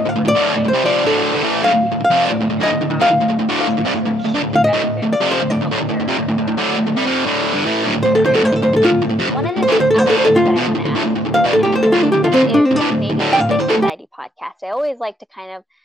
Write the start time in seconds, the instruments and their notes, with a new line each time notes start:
0.05 distorted electric guitar D2 A2, hollow-body jazz guitar F5
0.16 distorted electric guitar D2 A2
0.25 distorted electric guitar D2 A2, hollow-body jazz guitar D5
0.35 distorted electric guitar D2 A2 D3
0.55 distorted electric guitar D2 A2
0.65 distorted electric guitar D2 A2, hollow-body jazz guitar C5
0.74 distorted electric guitar C3 G3
0.85 distorted electric guitar F2 C3 F3, hollow-body jazz guitar D5
1.04 distorted electric guitar D2 A2 D3, hollow-body jazz guitar A4
1.34 distorted electric guitar G2 D3
1.42 distorted electric guitar A2 E3 A3
1.63 distorted electric guitar D2 A2, hollow-body jazz guitar F5
1.72 distorted electric guitar D2 A2
1.92 distorted electric guitar D2 A2
2.01 hollow-body jazz guitar F5, muted distorted electric guitar stroke
2.10 distorted electric guitar F2 C3 F3
2.25 hollow-body jazz guitar D5
2.30 distorted electric guitar D2 A2
2.41 distorted electric guitar D2 A2
2.50 distorted electric guitar D2 A2
2.60 distorted electric guitar D2 A2, hollow-body jazz guitar D#5
2.72 distorted electric guitar D2 A2
2.81 distorted electric guitar D2 A2
2.90 distorted electric guitar D2 A2
3.00 distorted electric guitar F2 C3, hollow-body jazz guitar F5
3.10 distorted electric guitar D2 A2
3.20 distorted electric guitar D2 A2
3.28 distorted electric guitar D2 A2
3.39 distorted electric guitar D2 A2
3.49 distorted electric guitar D2 A2 D3
3.68 distorted electric guitar D2 A2
3.77 distorted electric guitar D2 A2
3.85 distorted electric guitar C3 G3
3.95 distorted electric guitar D2 A2
4.06 distorted electric guitar D2 A2
4.25 distorted electric guitar D2 A2
4.35 distorted electric guitar G2 D3
4.42 distorted electric guitar D2 A2
4.53 distorted electric guitar D2 A2, hollow-body jazz guitar F5
4.64 hollow-body jazz guitar D#5
4.73 distorted electric guitar D2 A2
4.83 distorted electric guitar D2 A2
5.02 distorted electric guitar D2 A2
5.13 hollow-body jazz guitar D5, muted distorted electric guitar stroke
5.20 distorted electric guitar F2 C3 F3
5.32 hollow-body jazz guitar C5
5.41 distorted electric guitar D2 A2
5.50 distorted electric guitar D2 A2, hollow-body jazz guitar D5
5.61 distorted electric guitar D2 A2
5.71 distorted electric guitar D2 A2
5.80 distorted electric guitar D2 A2
5.89 distorted electric guitar D2 A2
6.00 distorted electric guitar D2 A2
6.08 distorted electric guitar F2 C3
6.18 distorted electric guitar D2 A2
6.28 distorted electric guitar D2 A2
6.38 distorted electric guitar D2 A2
6.47 distorted electric guitar D2 A2
6.57 distorted electric guitar D2 A2 D3
6.77 distorted electric guitar D2 A2
6.87 distorted electric guitar D2 A2
6.96 distorted electric guitar C3 G3
7.06 distorted electric guitar F2 C3 F3
7.25 distorted electric guitar D2 A2 D3
7.53 distorted electric guitar G2 D3
7.65 distorted electric guitar A2 E3 A3
7.85 distorted electric guitar D2 A2
7.95 distorted electric guitar D2 A2
8.03 distorted electric guitar D2 A2, hollow-body jazz guitar C5
8.15 distorted electric guitar D2 A2, hollow-body jazz guitar A4
8.24 distorted electric guitar D2 A2, hollow-body jazz guitar C5
8.34 distorted electric guitar E2 B2, hollow-body jazz guitar A4
8.43 distorted electric guitar D2 A2, hollow-body jazz guitar C5
8.52 distorted electric guitar D2 A2, hollow-body jazz guitar A4
8.62 distorted electric guitar D2 A2, hollow-body jazz guitar C5
8.73 distorted electric guitar D2 A2, hollow-body jazz guitar A4
8.82 distorted electric guitar D2 A2, hollow-body jazz guitar F4
8.90 distorted electric guitar D2 A2
9.02 distorted electric guitar D2 A2
9.10 distorted electric guitar D2 A2
9.19 distorted electric guitar F2 C3
9.29 distorted electric guitar D2 A2
9.57 distorted electric guitar D2 A2
9.63 hollow-body jazz guitar C5
9.68 distorted electric guitar A2 E3
9.72 hollow-body jazz guitar A4
9.79 distorted electric guitar D2 A2, hollow-body jazz guitar C5
9.91 hollow-body jazz guitar A4
9.96 distorted electric guitar D2 A2, hollow-body jazz guitar C5
10.06 distorted electric guitar D2 A2 D3, hollow-body jazz guitar A4
10.17 hollow-body jazz guitar C5
10.25 distorted electric guitar D2 A2, hollow-body jazz guitar A4
10.36 distorted electric guitar D2 A2, hollow-body jazz guitar F4
10.46 distorted electric guitar D2 A2
10.56 distorted electric guitar E2 B2
10.68 distorted electric guitar D2 A2
10.75 distorted electric guitar D2 A2
10.85 distorted electric guitar D2 A2
10.95 distorted electric guitar D2 A2
11.04 distorted electric guitar D2 A2
11.16 distorted electric guitar D2 A2
11.25 distorted electric guitar D2 A2
11.34 distorted electric guitar D2 A2, hollow-body jazz guitar F5
11.44 distorted electric guitar E2 B2, hollow-body jazz guitar D5
11.53 distorted electric guitar D2 A2, hollow-body jazz guitar A4
11.63 distorted electric guitar D2 A2, hollow-body jazz guitar G4
11.73 distorted electric guitar D2 A2, hollow-body jazz guitar C5
11.83 distorted electric guitar D2 A2, hollow-body jazz guitar A4
11.92 distorted electric guitar D2 A2, hollow-body jazz guitar F4
12.02 distorted electric guitar D2 A2, hollow-body jazz guitar D4
12.12 distorted electric guitar D2 A2, hollow-body jazz guitar G4
12.24 distorted electric guitar D2 A2, hollow-body jazz guitar F4
12.32 distorted electric guitar F2 C3, hollow-body jazz guitar C4
12.42 distorted electric guitar D2 A2
12.54 hollow-body jazz guitar D4
12.65 hollow-body jazz guitar C4
12.71 distorted electric guitar D2 A2
12.76 hollow-body jazz guitar D4
12.80 distorted electric guitar A2 E3
12.91 distorted electric guitar D2 A2
13.10 distorted electric guitar D2 A2
13.19 distorted electric guitar D2 A2 D3
13.33 hollow-body jazz guitar G5
13.37 distorted electric guitar D2 A2, hollow-body jazz guitar F5
13.49 distorted electric guitar D2 A2, hollow-body jazz guitar D5
13.59 distorted electric guitar D2 A2, hollow-body jazz guitar C5
13.69 distorted electric guitar E2 B2, hollow-body jazz guitar A4
13.77 distorted electric guitar D2 A2
13.82 hollow-body jazz guitar G4